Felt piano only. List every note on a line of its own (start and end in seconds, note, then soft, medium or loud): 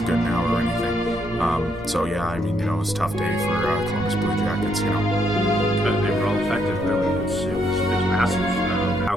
0.00 2.33 A#2 soft
0.00 0.17 A#4 soft
0.26 0.68 D4 soft
0.52 0.94 A#4 soft
0.79 1.21 F4 soft
1.06 1.48 A#4 soft
1.32 1.74 F4 soft
1.58 2.00 A#4 soft
1.84 2.26 D4 soft
2.11 2.37 A#4 soft
2.37 4.59 G#2 soft
2.63 3.04 D#4 soft
2.88 3.29 B4 soft
3.14 3.54 F#4 soft
3.40 3.80 B4 soft
3.64 4.04 F#4 soft
3.89 4.28 B4 soft
4.13 4.53 D#4 soft
4.38 4.77 B4 soft
4.61 6.77 G#2 soft
4.87 5.26 D#4 soft
5.11 5.51 B4 soft
5.36 5.75 F#3 soft
5.60 5.99 B4 soft
5.85 6.24 F#4 soft
6.10 6.48 B4 soft
6.34 6.72 D#4 soft
6.57 6.81 B4 soft
6.81 9.08 F#2 medium
7.06 7.45 D#4 soft
7.30 7.70 C#5 soft
7.55 7.95 F#4 soft
7.79 8.21 C#5 soft
8.05 8.47 F#4 soft
8.31 8.73 C#5 soft
8.57 9.01 D#4 soft
8.85 9.08 C#5 soft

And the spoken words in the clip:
good now or anything. Um, so yeah, I mean, you know, it was a tough day for uh, Columbus Blue Jackets. You know, uh, they were all affected. Really, it's it was it was massive. Um, how